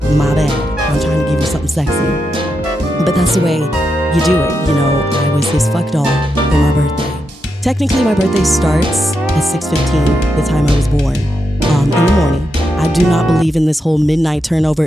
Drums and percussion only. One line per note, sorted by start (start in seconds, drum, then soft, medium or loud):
0.01 kick soft
0.01 open hi-hat soft
0.48 snare medium
0.48 closed hi-hat medium
0.78 open hi-hat soft
0.94 kick soft
0.94 open hi-hat soft
1.40 snare medium
1.40 closed hi-hat medium
1.71 open hi-hat soft
1.87 kick soft
1.87 open hi-hat soft
2.33 snare medium
2.33 closed hi-hat medium
2.64 open hi-hat soft
2.80 kick soft
2.80 open hi-hat soft
3.26 snare medium
3.26 closed hi-hat medium
3.73 kick soft
3.73 open hi-hat medium
4.19 snare medium
4.19 closed hi-hat medium
4.50 open hi-hat soft
4.65 kick soft
4.65 open hi-hat soft
5.11 snare medium
5.11 closed hi-hat medium
5.42 snare medium
5.42 ride medium
6.04 snare medium
6.04 closed hi-hat medium
6.21 snare soft
6.35 snare soft
6.35 open hi-hat soft
6.51 kick soft
6.51 open hi-hat soft
6.97 snare medium
6.97 closed hi-hat soft
7.29 open hi-hat soft
7.44 kick soft
7.44 ride medium
7.90 kick soft
7.90 snare medium
7.90 hi-hat pedal medium
7.90 ride medium
8.21 ride medium
8.36 kick soft
8.36 ride medium
8.82 kick soft
8.82 snare medium
8.82 hi-hat pedal medium
8.82 ride medium
9.13 ride soft
9.29 kick soft
9.29 ride medium
9.75 kick soft
9.75 snare medium
9.75 hi-hat pedal medium
9.75 ride medium
10.06 ride medium
10.22 kick soft
10.22 ride medium
10.68 kick soft
10.68 snare medium
10.68 hi-hat pedal medium
10.68 ride medium
10.99 ride soft
11.15 kick soft
11.15 ride medium
11.62 kick soft
11.62 snare medium
11.62 hi-hat pedal medium
11.62 ride medium
11.92 ride medium
12.08 kick soft
12.08 ride medium
12.54 kick soft
12.54 snare medium
12.54 hi-hat pedal medium
12.54 ride medium
12.85 ride soft
13.00 kick soft
13.00 ride medium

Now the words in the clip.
My bad. I'm trying to give you something sexy. But that's the way you do it. You know, I was his fuck doll for my birthday. Technically, my birthday starts at 6:15, the time I was born, um, in the morning. I do not believe in this whole midnight turnover.